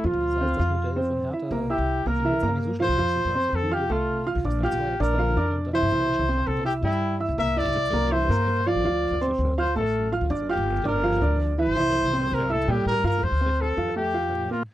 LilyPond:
<<
  \new Staff \with { instrumentName = "Grand piano" } { \time 4/4 \key f \major \tempo 4 = 164 <f f'>4 <c' c''>8 <f' f''>4 <c' c''>4 <e' e''>8 | <bes bes' bes''>8 <e' e'' e'''>4 <bes bes' bes''>8 <e e' e''>8 <bes bes' bes''>4 <f f' f''>8 | <f f' f''>4 <c' c'' c'''>4 <f' f'' f'''>8 <a a' a''>4 <f' f'' f'''>8 | <d' d'' d'''>8 <f' f'' f'''>4 <d' d'' d'''>8 <f f' f''>8 <d' d'' d'''>4 <e e' e''>8 |
<e e' e''>4 <c' c'' c'''>4 <e' e'' e'''>8 <g g' g''>4 <e' e'' e'''>8 | <bes bes' bes''>8 <e' e'' e'''>4 <bes bes' bes''>8 <e e' e''>8 <bes bes' bes''>4 <f f' f''>8 | <f f' f''>4 <c' c'' c'''>4 <f' f'' f'''>8 <a a' a''>4 <f' f'' f'''>8 | <d' d'' d'''>8 <f' f'' f'''>4 <d' d'' d'''>8 <f f' f''>8 <d' d'' d'''>4 <e e' e''>8 |
<e e' e''>4 <c' c'' c'''>4 <e' e'' e'''>8 <g g' g''>4 <f' f'' f'''>8 | r8 <c' c''>4 <f' f''>8 <a a'>8 <f' f''>4 <bes bes'>8 | }
  \new Staff \with { instrumentName = "Trumpet" } { \time 4/4 \key f \major f'2. r4 | r8 g'4 bes'4. r8 c''8~ | c''4. a'8 g'8 f'4 r8 | r8 g'4 bes'4. r8 c''8~ |
c''4. a'8 g'8 e'4 r8 | e''8 d''4. c''4. d''8~ | d''4~ d''16 r8. c''8 a'4 r8 | r8 g'4 bes'4. r8 c''8~ |
c''4. bes'8 a'8 g'8 bes'8 bes'8 | c''4 a'4 g'4. f'8 | }
  \new Staff \with { instrumentName = "Upright bass" } { \clef bass \time 4/4 \key f \major f,16 d,4~ d,16 f,2 r8 | c,8. c,8. c,4 g,4~ g,16 c,16 | f,8. f,8. f,4 c,4~ c,16 c,16 | bes,,8. bes,,8. bes,,4 f,4~ f,16 g,16 |
c,8. c,8. c,4 g,4~ g,16 c,16 | c,8. c,8. c,4 g,4~ g,16 a,,16 | d,8. d,8. d,4 a,,4~ a,,16 d,16 | g,,8. g,,8. g,,4 d,4~ d,16 g,,16 |
c,8. c,8. c,4 bes,8 a,8 g,8 | f,16 d,4~ d,16 f,2 r8 | }
>>